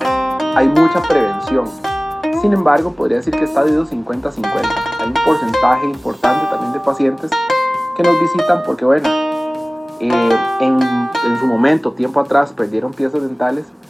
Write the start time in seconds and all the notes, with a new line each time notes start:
0.01 C3 C4
0.40 D#4
0.76 F4
1.04 A#4
1.10 G4
1.47 D#4
1.84 G4
2.23 F4
3.33 D#4
3.53 E4
3.65 F4
4.44 G4
4.63 A#4
4.70 A#4
4.76 A#4
4.86 A#4
4.92 A#4
4.99 A#4
5.16 A#4
5.54 C5
6.24 G3 G4
7.32 A#4
7.50 C5
8.04 C5
8.39 D#5
9.04 D#3 D#4
10.10 F3 F4
10.30 G4
10.81 G4
11.15 A#4